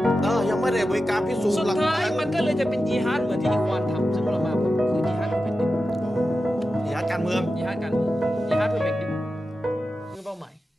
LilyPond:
<<
  \new Staff \with { instrumentName = "Grand piano" } { \time 3/4 \key gis \minor \tempo 4 = 106 << { ais'2~ ais'8 r8 | r2. | <fis'' gis'' b''>2. | r2. |
r2 r8 b'8 | dis''8 cis''4. b'4 | } \\ { r2. | dis''16 fis'16 <b' dis''>16 dis16 b'16 fis'16 <b' dis''>16 dis16 b'16 fis'16 <b' dis''>16 dis16 | dis''16 fis'16 <b' dis''>16 dis16 b'16 fis'16 <b' dis''>16 dis16 b'16 fis'16 <b' dis''>16 dis16 | e''16 e'16 <b' e''>16 gis16 b'16 e'16 <b' e''>16 gis16 b'16 e'16 <b' e''>16 gis16 |
e''16 e'16 <b' e''>16 gis16 b'16 e'16 <b' e''>16 gis16 b'16 e'16 e''16 gis16 | r2. | } >> }
  \new Staff \with { instrumentName = "Grand piano" } { \clef bass \time 3/4 \key gis \minor <fis,, fis, fis'>16 cis'16 ais16 fis'16 fis16 fis'16 cis'16 fis'16 fis16 gis16 fis16 fis'16 | gis,4 <fis gis b>4 <fis gis b>4 | gis,4 <fis gis b>4 <fis gis b>4 | gis,4 <e gis b>4 <e gis b>4 |
gis,4 <e gis b>4 <e gis b>4 | gis,4 dis2 | }
>>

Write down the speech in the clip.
เออ ยังไม่ได้มีการพิสูจน์สุดหลักท้าฐายนมันก็เลยจะเป็นจิฮาดเหมือนที่อีควานทำซึ่งอุลามาบอกคือจิฮาดเพื่อแผ่นดินโอ้จิฮัดการเมืองจิฮาดการเมืองจิฮาดเพื่อแผ่นดินคือเป้าหมาย